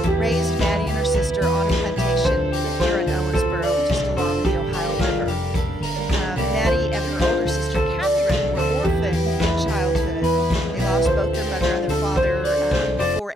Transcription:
<<
  \new Staff \with { instrumentName = "Upright piano" } { \time 4/4 \key d \minor \tempo 4 = 109 g'4 b'2~ b'8 r8 | c''4 c''4 a'4. a'8 | g'4 bes'2~ bes'8 r8 | c''4 c''4 a'4. a'8 |
g'4 b'2~ b'8 r8 | c''4 c''8 a'8 c''4 c''8 d''8 | }
  \new Staff \with { instrumentName = "Clean electric guitar" } { \time 4/4 \key d \minor a'8 g'8 e'8 g'8 a'8 b'4 g'8 | a'8 g'8 f'8 a'8 c''8 d''4 c''8 | a'8 g'8 f'8 g'8 a'8 bes'4 g'8 | a'8 g'8 f'8 a'8 c''8 d''4 c''8 |
a'8 g'8 e'8 g'8 a'8 b'4 g'8 | a'8 g'8 f'8 a'8 c''8 d''4 c''8 | }
  \new Staff \with { instrumentName = "Twelve-string acoustic guitar" } { \time 4/4 \key d \minor <e g b e'>8. <g b e'>8. <e g b e'>8 <e g b e'>8. <g b e'>8. <e g b e'>8 | <f c' d' a'>8. <c' d' a'>8. <f c' d' a'>8 <f c' d' a'>8. <c' d' a'>8. <d f c' d' a'>8 | <g bes d' a'>8. <g bes d' a'>8. <g bes d' a'>8 <g bes d'>8. <g bes d'>8. <g, d g bes d' a'>8 | <f c' d' a'>8. <c' d' a'>8. <f c' d' a'>8 <f c' d' a'>8. <c' d' a'>8. <d f c' d' a'>8 |
<e g b e'>8. <g b e'>8. <e g b e'>8 <e g b e'>8. <g b e'>8. <e g b e'>8 | <f c' d' a'>8. <c' d' a'>8. <f c' d' a'>8 <f c' d' a'>8. <c' d' a'>8. <d f c' d' a'>8 | }
  \new Staff \with { instrumentName = "Fingered electric bass" } { \clef bass \time 4/4 \key d \minor e,8 e,8 e,8 d,4 e,4 b,,8 | d,4~ d,16 r16 d,4. c,8 f,,8 | g,,8 g,,8 g,,8 f,,4 g,,4 c,8 | d,4~ d,16 r16 d,4. c,8 d,8 |
e,8 e,8 e,8 d,4 e,4 b,,8 | d,4~ d,16 r16 d,4. c,8 f,,8 | }
  \new DrumStaff \with { instrumentName = "Drums" } \drummode { \time 4/4 <hh bd>8 hho8 <hh bd sn>8 hho8 <hh bd>8 hho8 <hh bd sn>8 hho8 | <hh bd>8 hho8 <hh bd sn>8 hho8 <hh bd>8 hho8 <hh bd sn>8 hho8 | <hh bd>8 hho8 <hh bd sn>8 hho8 <hh bd>8 hho8 <hh bd sn>8 hho8 | <hh bd>8 hho8 <hh bd sn>8 hho8 <hh bd>8 hho8 <hh bd sn>8 hho8 |
<hh bd>8 hho8 <hh bd sn>8 hho8 <hh bd>8 hho8 <hh bd sn>8 hho8 | <hh bd>8 hho8 <hh bd sn>8 hho8 <hh bd>8 hho8 <hh bd sn>8 hho8 | }
>>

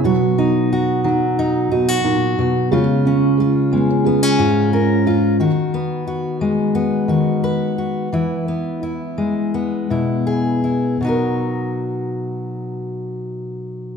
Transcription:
<<
  \new Staff \with { instrumentName = "Steel-string acoustic guitar" } { \time 4/4 \key b \major \tempo 4 = 88 << { fis'8 dis'8 fis'4 dis'8 dis'16 fis'4~ fis'16 | eis'8 cis'8 eis'4 b16 cis'16 eis'8 ais'8 eis'8 | fis'8 b8 fis'4 b8 fis'8 b'8 fis'8 | e'8 b8 e'4 b8 e'8 gis'8 e'8 |
<fis dis' fis' ais'>1 | } \\ { b,4. fis4 b,8 ais,8 b,8 | cis4. gis4 gis,4. | dis4. gis4 dis4. | e4. gis4 b,4. |
b,1 | } >> }
  \new Staff \with { instrumentName = "Felt piano" } { \time 4/4 \key b \major fis8 dis'4 dis'4 fis'8 dis'8 fis'8 | gis8 cis'8 gis8 b16 cis'16 gis8 eis'8 cis'8 eis'8 | r1 | r1 |
r1 | }
>>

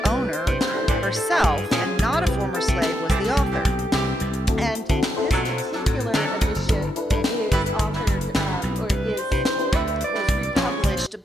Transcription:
<<
  \new Staff \with { instrumentName = "Alto saxophone" } { \time 4/4 \key c \lydian \tempo 4 = 108 b'8 c''4. a'8 gis'4. | g'8 a'4. g'4. r8 | r1 | r1 |
b'8 c''4 e''8 d''4 des''8 c''8 | }
  \new Staff \with { instrumentName = "FM electric piano" } { \time 4/4 \key c \lydian <d' e' g' b'>8 r16 <d' e' g' b'>8 <d' e' g' a'>4. r16 <des' f' aes' b' c''>8. r16 | <c' e' g' b'>8 <c' e' g' b'>16 <c' e' g' a'>4. r4. r16 | <c' e' fis' a'>8 r16 <c' e' fis' a'>8 <e' f' fis' a' c''>4. r4 r16 | <d' e' a' b'>8 <d' e' a' b'>16 <d' e' a' b'>4. r4. r16 |
<d' e' g' b'>8 r16 <d' e' g' b'>8 <d' e' g' b'>4. r16 <des' f' aes' c''>8. r16 | }
  \new Staff \with { instrumentName = "Horn section" } { \time 4/4 \key c \lydian r4. <e d' g'>16 r8 <e d' g'>16 r8 <f des' aes'>8. r16 | r4. <e c' g'>16 r8 <e c' g'>16 r8 <e c' g'>8. r16 | r4. <fis d' a'>16 r8 <fis d' a'>16 r8 <fis d' a'>8. r16 | r4. <g e' b'>16 r8 <g e' b'>16 r8 <g e' b'>8. r16 |
r4. <g e' b'>16 r8 <g e' b'>16 r8 <f des' aes'>8. r16 | }
  \new Staff \with { instrumentName = "Slap bass" } { \clef bass \time 4/4 \key c \lydian c,8 r16 c16 r8 a,8. r16 g,8 bes,16 r16 bes,,16 bes,,16 | c,8 r16 c16 r8 c,8 c,8 b,,8 c,8 c,8 | d,8 r16 d16 r8 b,8. r16 a,8 d16 r16 d,16 fis,,16 | g,,8 r16 g,16 r8 g,,8 g,,8 fis,,8 g,,8 b,,8 |
c,8 r16 c16 r8 d,8. r16 c,8 bes,,16 r16 des,16 bes,,16 | }
  \new DrumStaff \with { instrumentName = "Drums" } \drummode { \time 4/4 <hh bd>8 hh16 <hh bd>16 sn8 <hh bd>16 hh16 hh8 <hh bd>16 hh16 sn8 <hh bd>16 hh16 | <hh bd>16 hh16 hh16 <hh bd>16 sn8 <hh bd>16 <hh sn>16 <hh bd>8 <hh bd>16 hh16 sn8 hh16 hh16 | <hh bd>16 hh16 hh16 <hh bd>16 sn8 <hh bd>16 <hh sn>16 hh16 sn16 <hh bd>16 hh16 sn8 <hh bd>16 hh16 | <hh bd>16 hh16 hh16 <hh bd>16 sn8 <hh bd>16 hh16 <hh bd>16 sn16 <hh bd>16 hh16 sn8 hh16 hh16 |
<hh bd>8 hh16 <hh bd>16 sn16 hh16 <hh bd>16 hh16 hh16 sn16 <hh bd>16 hh16 sn8 <hh bd>16 hh16 | }
>>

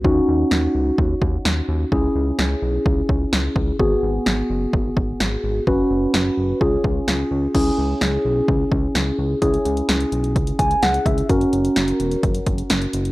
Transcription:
<<
  \new Staff \with { instrumentName = "Tine electric piano" } { \time 4/4 \key cis \dorian \tempo 4 = 128 << { r1 | r1 | r1 | r1 |
r1 | r2 r8 gis''8 fis''8 e''8 | r1 | } \\ { <cis' dis' fis'>1 | <cis' e' gis'>1 | <b fis' gis'>1 | <cis' fis' b'>2 <cis' eis' gis'>2 |
<cis' e' gis'>1 | <cis' e' gis'>1 | <cis' fis' ais'>1 | } >> }
  \new Staff \with { instrumentName = "Analog synth bass" } { \clef bass \time 4/4 \key cis \dorian dis,8 dis,8 dis,8 cis,8 dis,8 dis,8 dis,8 dis,8 | cis,8 cis,8 cis,8 b,,8 cis,8 cis,8 cis,8 cis,8 | gis,,8 gis,,8 gis,,8 fis,,8 gis,,8 gis,,8 gis,,8 gis,,8 | fis,,8 fis,,8 fis,,8 fis,,8 cis,8 cis,8 cis,8 cis,8 |
cis,8 cis,8 cis,8 b,,8 cis,8 cis,8 cis,8 cis,8 | cis,8 cis,8 cis,8 b,,8 cis,8 cis,8 cis,8 cis,8 | fis,,8 fis,,8 fis,,8 e,,8 fis,,8 fis,,8 fis,,8 fis,,8 | }
  \new DrumStaff \with { instrumentName = "Drums" } \drummode { \time 4/4 bd4 sn4 bd8 bd8 sn4 | bd4 sn4 bd8 bd8 sn8 bd8 | bd4 sn4 bd8 bd8 sn4 | bd4 sn4 bd8 bd8 sn4 |
<cymc bd>4 sn4 bd8 bd8 sn4 | <hh bd>16 hh16 hh16 hh16 <hh sn>16 hh16 hh16 hh16 <hh bd>16 hh16 <hh bd>16 hh16 <hh sn>16 hh16 <hh bd>16 hh16 | <hh bd>16 hh16 hh16 hh16 <hh sn>16 hh16 hh16 hh16 <hh bd>16 hh16 <hh bd>16 hh16 <hh sn>16 hh16 hh16 hh16 | }
>>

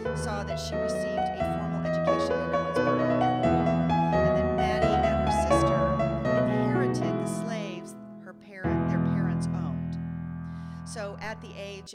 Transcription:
<<
  \new Staff \with { instrumentName = "Grand piano" } { \time 6/8 \key e \major \tempo 4. = 85 b'4 e''8 dis''8 dis''8 fis''8 | e''4 dis''8 cis''8 b'8 cis''8 | b'16 cis''16 dis''16 e''16 fis''8 e''8 e''8 gis''8 | dis''4 fis''16 dis''16 e''16 fis''16 e''8 gis''16 e''16 |
cis''4 e''8 dis''16 b'16 gis'8 fis'16 dis'16 | e'4. r4. | <e, b, gis b e' gis'>2.~ | <e, b, gis b e' gis'>2. | }
  \new Staff \with { instrumentName = "Grand piano" } { \clef bass \time 6/8 \key e \major dis,4. <fis b a'>4. | e,4. <e b gis'>4. | <b, dis b a'>4. <e, e b gis'>4. | <dis, fis b fis'>4. <d, gis b e'>4. |
<cis, e a e'>4. <b, fis a b>4. | <e gis b>4. r4. | r2. | r2. | }
>>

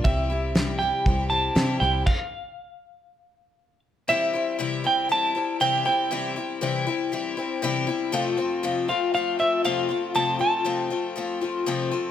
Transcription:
<<
  \new Staff \with { instrumentName = "Clean electric guitar" } { \time 4/4 \key c \major \tempo 4 = 119 e''4. g''4 a''4 g''8 | f''2.~ f''8 r8 | e''4 r8 g''8 a''4 g''8 g''8~ | g''4. r2 r8 |
r4. f''8 f''8 e''8 f''4 | a''8 a''2 r4. | }
  \new Staff \with { instrumentName = "Steel-string acoustic guitar" } { \time 4/4 \key c \major << { g'8 e'4 g'4 c''4 g'8 | r1 | r1 | r1 |
r1 | r1 | } \\ { c4 g4 g4 g4 | r1 | r1 | r1 |
r1 | r1 | } >> }
  \new Staff \with { instrumentName = "Twelve-string acoustic guitar" } { \time 4/4 \key c \major <c e g c' e'>8 <g c' e'>8 <c e g c' e'>8 <g c' e'>8 <e g c' e'>8 <g c' e'>8 <c e g c' e'>8 <g c' e'>8 | r1 | <c e g c' e'>8 <g c' e'>8 <c e g c' e'>8 <g c' e'>8 <e g c' e'>8 <g c' e'>8 <c e g c' e'>8 <g c' e'>8 | <c e g c' e'>8 <g c' e'>8 <c e g c' e'>8 <g c' e'>8 <e g c' e'>8 <g c' e'>8 <c e g c' e'>8 <g c' e'>8 |
<f, c f a c' f'>8 <f a c' f'>8 <f, c f a c' f'>8 <f a c' f'>8 <f a c' f'>8 <f a c' f'>8 <f, c f a c' f'>8 <f a c' f'>8 | <f, c f a c' f'>8 <f a c' f'>8 <f, c f a c' f'>8 <f a c' f'>8 <f a c' f'>8 <f a c' f'>8 <f, c f a c' f'>8 <f a c' f'>8 | }
  \new Staff \with { instrumentName = "Fingered electric bass" } { \clef bass \time 4/4 \key c \major c,2 c,4 c8 c,8 | r1 | r1 | r1 |
r1 | r1 | }
  \new DrumStaff \with { instrumentName = "Drums" } \drummode { \time 4/4 bd4 sn4 bd4 sn4 | <cymc bd>4 r4 r4 r4 | r4 r4 r4 r4 | r4 r4 r4 r4 |
r4 r4 r4 r4 | r4 r4 r4 r4 | }
>>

